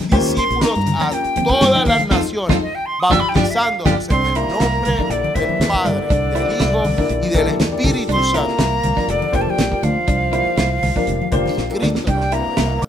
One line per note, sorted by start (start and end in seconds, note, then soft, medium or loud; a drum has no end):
0.00 muted fingered electric bass stroke soft
0.00 snare soft
0.00 closed hi-hat soft
0.00 high conga medium
0.12 0.35 D#2 medium
0.12 0.32 A#3 loud
0.12 0.32 C#4 loud
0.12 0.32 F4 loud
0.12 0.32 G4 loud
0.12 0.32 G4 medium
0.12 0.32 C5 loud
0.12 kick loud
0.12 closed hi-hat medium
0.26 snare soft
0.26 closed hi-hat soft
0.36 0.95 A#3 medium
0.36 0.95 C#4 medium
0.36 0.96 F4 medium
0.36 0.96 G4 medium
0.36 0.96 A#4 medium
0.36 0.63 C6 loud
0.36 kick medium
0.36 closed hi-hat medium
0.50 0.61 A#1 medium
0.50 closed hi-hat soft
0.61 0.82 D#4 medium
0.61 1.15 A#5 medium
0.61 muted fingered electric bass stroke soft
0.61 snare loud
0.61 closed hi-hat medium
0.75 1.00 G2 medium
0.75 closed hi-hat soft
0.86 closed hi-hat medium
0.86 low conga medium
0.99 1.11 D#2 medium
0.99 1.20 C#4 medium
0.99 snare soft
0.99 closed hi-hat soft
0.99 high conga medium
1.10 1.31 A#3 medium
1.10 1.31 C#4 medium
1.10 1.31 F4 medium
1.10 1.31 G4 medium
1.10 1.31 A#4 medium
1.10 1.86 G5 medium
1.10 closed hi-hat medium
1.25 muted fingered electric bass stroke soft
1.25 closed hi-hat soft
1.35 1.49 D#2 medium
1.35 1.56 C4 medium
1.35 1.42 G4 soft
1.35 1.43 C5 soft
1.35 closed hi-hat medium
1.35 high conga medium
1.49 1.78 A#3 medium
1.49 1.78 C#4 medium
1.49 1.79 F4 medium
1.49 1.78 G4 medium
1.49 1.79 A#4 medium
1.49 kick medium
1.49 closed hi-hat soft
1.61 1.74 G2 medium
1.61 snare loud
1.61 closed hi-hat medium
1.74 1.95 D#4 medium
1.74 muted fingered electric bass stroke soft
1.74 closed hi-hat soft
1.74 high conga medium
1.85 1.99 D#2 medium
1.85 2.02 F5 loud
1.85 kick medium
1.85 open hi-hat medium
1.85 low conga medium
1.99 closed hi-hat soft
1.99 high conga medium
2.10 2.21 F2 medium
2.10 2.20 C4 loud
2.10 2.19 D#4 loud
2.10 2.20 D#4 medium
2.10 2.20 F4 medium
2.10 2.20 A4 loud
2.10 kick medium
2.10 snare medium
2.10 high conga medium
2.47 2.58 F2 medium
2.47 2.57 C4 medium
2.47 2.56 D#4 loud
2.47 2.57 D#4 medium
2.47 2.56 F4 medium
2.47 2.57 F4 medium
2.47 2.56 A4 loud
2.47 kick medium
2.47 snare medium
2.47 high conga loud
2.63 2.77 D#5 medium
2.75 2.87 G5 medium
2.86 3.01 C6 medium
3.00 3.12 D#6 loud
3.09 3.21 G1 medium
3.09 3.18 D4 medium
3.09 3.20 D4 medium
3.09 3.18 F4 loud
3.09 3.20 F4 medium
3.09 3.18 G4 medium
3.09 3.20 G4 medium
3.09 3.21 E6 loud
3.09 kick medium
3.09 snare medium
3.09 high conga loud
3.20 3.30 B5 loud
3.29 3.37 G5 medium
3.35 3.46 G1 medium
3.35 3.44 D4 loud
3.35 3.45 D4 medium
3.35 3.44 F4 loud
3.35 3.45 F4 medium
3.35 3.44 G4 loud
3.35 3.45 G4 medium
3.35 3.52 D5 medium
3.35 kick medium
3.35 snare medium
3.35 high conga loud
3.50 3.61 E5 medium
3.61 3.76 F5 medium
3.85 3.95 G1 loud
3.85 3.94 D4 loud
3.85 3.94 D4 medium
3.85 3.94 F4 medium
3.85 3.94 G4 medium
3.85 3.94 G4 loud
3.85 kick medium
3.85 snare medium
3.85 high conga loud
4.10 4.46 C2 medium
4.10 4.38 C4 medium
4.10 4.30 D4 medium
4.10 4.38 C6 medium
4.10 kick medium
4.10 closed hi-hat medium
4.24 snare soft
4.35 4.55 A#3 medium
4.35 5.14 A#3 medium
4.35 4.55 D4 medium
4.35 4.55 E4 medium
4.35 4.55 G4 medium
4.35 4.56 C5 medium
4.35 5.12 A#5 medium
4.35 closed hi-hat medium
4.48 muted fingered electric bass stroke soft
4.48 snare soft
4.60 4.84 C2 medium
4.60 4.80 E4 medium
4.60 4.67 G4 soft
4.60 4.67 A#4 soft
4.60 snare medium
4.60 closed hi-hat medium
4.85 4.98 C2 medium
4.85 closed hi-hat medium
4.85 low conga medium
4.99 5.27 A#3 medium
4.99 5.27 D4 medium
4.99 5.19 D4 medium
4.99 5.28 E4 medium
4.99 5.28 G4 medium
4.99 5.28 A4 medium
4.99 kick medium
4.99 high conga medium
5.10 5.22 A#1 medium
5.10 5.39 D3 medium
5.10 5.36 D5 medium
5.10 closed hi-hat medium
5.24 high conga medium
5.35 5.48 A#1 medium
5.35 5.89 E3 medium
5.35 5.64 A#3 medium
5.35 5.64 D4 medium
5.35 5.65 E4 medium
5.35 5.65 G4 medium
5.35 5.65 C5 medium
5.35 5.87 E5 medium
5.35 kick medium
5.35 closed hi-hat medium
5.49 muted fingered electric bass stroke soft
5.49 high conga medium
5.60 5.72 E2 medium
5.60 snare loud
5.60 closed hi-hat medium
5.73 6.21 A#3 medium
5.73 6.22 D4 medium
5.73 6.22 E4 medium
5.73 6.22 G4 medium
5.73 6.22 A#4 medium
5.73 kick medium
5.85 5.97 G2 medium
5.85 7.85 D3 medium
5.85 6.05 D4 medium
5.85 7.84 D5 medium
5.85 closed hi-hat soft
5.85 low conga medium
5.98 muted fingered electric bass stroke soft
6.10 6.46 C2 medium
6.10 6.30 D4 medium
6.10 kick loud
6.10 closed hi-hat medium
6.33 6.54 A#3 medium
6.33 6.54 D4 medium
6.33 6.54 E4 medium
6.33 6.55 E4 medium
6.33 6.54 G4 medium
6.33 6.54 C5 medium
6.33 closed hi-hat medium
6.49 muted fingered electric bass stroke soft
6.49 snare soft
6.58 6.83 C2 medium
6.58 6.80 E4 medium
6.58 6.65 G4 soft
6.58 6.66 C5 soft
6.58 snare medium
6.58 closed hi-hat medium
6.85 6.97 C2 medium
6.85 open hi-hat medium
6.85 low conga medium
6.96 7.26 A#3 medium
6.96 7.26 D4 medium
6.96 7.18 D4 medium
6.96 7.27 E4 medium
6.96 7.26 G4 medium
6.96 7.27 A#4 medium
6.96 kick medium
6.96 high conga medium
7.09 7.22 A#1 medium
7.09 closed hi-hat medium
7.23 high conga medium
7.34 7.47 A#1 medium
7.34 7.64 A#3 loud
7.34 7.64 D4 medium
7.34 7.64 E4 medium
7.34 7.64 G4 loud
7.34 7.64 A4 loud
7.34 kick medium
7.34 closed hi-hat medium
7.47 muted fingered electric bass stroke soft
7.47 high conga medium
7.59 7.72 E2 medium
7.59 snare loud
7.59 closed hi-hat medium
7.71 7.81 A#3 medium
7.71 7.82 D4 medium
7.71 7.84 E4 medium
7.71 7.83 G4 medium
7.71 7.84 D5 medium
7.83 7.97 C2 medium
7.83 8.24 A#3 medium
7.83 8.24 D4 medium
7.83 8.04 D4 medium
7.83 8.24 F4 medium
7.83 8.25 G4 medium
7.83 8.25 A4 medium
7.83 kick medium
7.83 open hi-hat medium
7.83 low conga medium
7.97 muted fingered electric bass stroke soft
8.09 8.45 C2 medium
8.09 8.39 C4 medium
8.09 8.29 D4 medium
8.09 8.37 C6 loud
8.09 closed hi-hat medium
8.32 8.53 A#3 medium
8.32 8.53 D4 medium
8.32 8.54 E4 medium
8.32 8.53 F4 medium
8.32 8.54 G4 medium
8.32 8.54 A4 medium
8.32 9.12 A#5 loud
8.32 closed hi-hat medium
8.37 9.12 A#3 medium
8.47 muted fingered electric bass stroke soft
8.47 snare soft
8.58 8.82 C2 medium
8.58 8.78 E4 medium
8.58 snare loud
8.58 closed hi-hat medium
8.83 8.96 C2 medium
8.83 closed hi-hat medium
8.83 low conga medium
8.95 9.25 A#3 medium
8.95 9.25 D4 medium
8.95 9.16 D4 medium
8.95 9.25 F4 medium
8.95 9.26 G4 medium
8.95 9.26 A#4 medium
8.95 muted fingered electric bass stroke soft
8.95 kick medium
8.95 snare soft
8.95 high conga medium
9.08 9.21 F1 medium
9.08 9.37 D3 medium
9.08 9.37 D5 loud
9.08 closed hi-hat medium
9.22 high conga medium
9.32 9.46 F1 medium
9.32 9.44 G3 medium
9.32 9.62 A#3 medium
9.32 9.62 D4 medium
9.32 9.62 F4 medium
9.32 9.62 G4 medium
9.32 9.63 C5 loud
9.32 9.43 G5 medium
9.32 kick medium
9.32 closed hi-hat medium
9.41 9.51 A3 medium
9.41 9.52 A5 medium
9.46 9.85 G3 medium
9.46 9.85 G5 medium
9.46 muted fingered electric bass stroke soft
9.46 high conga medium
9.58 9.71 A#1 medium
9.58 snare loud
9.58 closed hi-hat medium
9.69 10.19 A#3 medium
9.69 10.19 D4 medium
9.69 10.19 F4 medium
9.69 10.19 G4 medium
9.69 10.20 A#4 medium
9.69 kick medium
9.83 9.96 D2 medium
9.83 11.83 F3 medium
9.83 10.03 D4 medium
9.83 11.83 F5 medium
9.83 closed hi-hat medium
9.83 low conga medium
9.97 muted fingered electric bass stroke soft
10.08 10.44 C2 medium
10.08 10.27 D4 medium
10.08 kick loud
10.08 closed hi-hat medium
10.31 10.52 A#3 medium
10.31 10.52 D4 medium
10.31 10.52 E4 medium
10.31 10.52 F4 medium
10.31 10.52 G4 medium
10.31 10.53 C5 medium
10.31 closed hi-hat medium
10.31 high conga soft
10.46 muted fingered electric bass stroke soft
10.56 10.81 C2 medium
10.56 10.77 E4 medium
10.56 10.64 G4 soft
10.56 snare loud
10.56 closed hi-hat medium
10.82 10.95 C2 medium
10.82 open hi-hat medium
10.82 low conga medium
10.96 11.25 A#3 medium
10.96 11.25 D4 medium
10.96 11.16 D4 medium
10.96 11.25 F4 medium
10.96 11.25 G4 medium
10.96 11.25 A#4 medium
10.96 kick medium
10.96 high conga medium
11.07 11.20 F1 medium
11.07 closed hi-hat medium
11.07 high conga medium
11.22 high conga medium
11.31 11.45 F1 medium
11.31 11.61 A#3 loud
11.31 11.62 D4 loud
11.31 11.62 F4 medium
11.31 11.62 G4 loud
11.31 11.62 C5 loud
11.31 kick medium
11.31 closed hi-hat medium
11.31 low conga medium
11.46 muted fingered electric bass stroke soft
11.46 snare soft
11.46 high conga medium
11.57 11.70 A#1 medium
11.57 snare medium
11.70 12.07 A#3 medium
11.70 12.07 D4 medium
11.70 12.07 F4 medium
11.70 12.07 G4 medium
11.70 12.08 A4 medium
11.82 11.95 D2 medium
11.82 12.02 D4 medium
11.82 snare medium
11.82 low conga medium
11.95 muted fingered electric bass stroke soft
11.95 snare medium
12.07 12.43 C2 medium
12.07 12.35 G3 medium
12.07 12.27 D4 medium
12.07 12.35 G5 medium
12.07 kick loud
12.07 closed hi-hat medium
12.21 snare soft
12.31 12.85 A#3 medium
12.31 12.51 C4 medium
12.31 12.52 D4 medium
12.31 12.52 E4 medium
12.31 12.52 G4 medium
12.31 12.52 A#4 medium
12.31 12.84 A#5 medium
12.31 closed hi-hat medium
12.47 muted fingered electric bass stroke soft
12.56 12.81 C2 medium
12.56 12.77 E4 medium
12.56 12.63 G4 soft
12.56 12.64 A#4 soft
12.56 snare loud
12.56 closed hi-hat medium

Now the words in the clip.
discípulos a todas las naciones, bautizándolos en el nombre del Padre, del Hijo y del Espíritu Santo. Y Cristo nos revela la